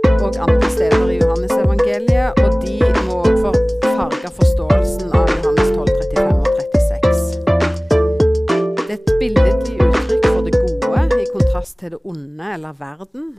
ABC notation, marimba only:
X:1
M:4/4
L:1/16
Q:1/4=103
K:Am
V:1 name="Marimba"
c z2 B z A A z B z c z B z c z | c z2 B z2 A z B z c z3 c z | d z2 c z A A z c z d z c z d z | c z2 d z2 A z A z G z3 A z |
c z2 B z A A z B z c z B z c z |]